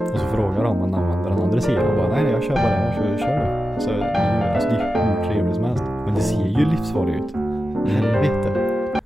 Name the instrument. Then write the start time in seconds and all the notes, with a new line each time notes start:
grand piano
Already playing: A4 C5
0.16 C2
0.57 A#3 C4 D#4
0.97 F2
1.36 F3 A3 D#4
1.63 A#4 D5
1.76 A#1 D3 G#4 C5
2.14 G#3 A#3 D4 G#4 C5
2.56 F1 D5 G5
2.95 G#3 A#3 D4
3.21 D5 F5
3.37 B1
3.76 G#3 B3 D4
4.01 D5 F5
4.15 F1 D5 G5
4.41 D5 F5
4.55 G#3 B3 D4 B4 E5
4.80 D5 F5
4.95 F2 A3 D#5 G5
5.35 F3 A3 D#4
5.76 C2
6.15 F3 A3 D#4
6.55 A1
6.94 G3 A3 C4
7.34 D2
7.75 F#3 A#3 C4 D4
8.02 A#4 D5
8.13 G2 G4 C5
8.54 G3 A#3 F4 G4 C5
8.93 D2 G5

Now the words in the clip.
Och så frågade de om man använder den andra sidan. Han bara, nej, jag kör bara här så kör du. Så det är ju, alltså det är hur trevligt som helst. Men det Ja. ser ju livsfarligt ut. Mm. Helvete.